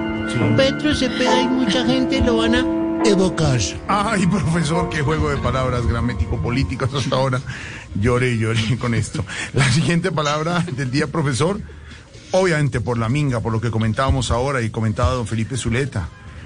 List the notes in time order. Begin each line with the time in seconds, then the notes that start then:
Already playing: D2 F3 E4 A4 F6 F#6 C7
0.40 D2 D3 F3 E4, taiko
1.07 taiko
1.15 G6
1.28 F3 E4 A4
1.72 taiko
2.15 A1 A2
2.81 taiko
3.02 F3 E4 A4
3.89 D2 D3 A#3 F4 A#5 C6 C#6, taiko
4.55 taiko
4.76 F3 F4 A#4
5.20 taiko
5.63 D2 D3
6.29 taiko
6.50 F3 F4 A#4
6.95 A#6
7.36 D2 D3 A#3 F4, taiko
7.40 D2
7.46 C6
8.02 taiko
8.23 F3 F4 A#4 E6
8.67 taiko
9.11 D2 D3
9.76 taiko
9.98 F3 F4 A#4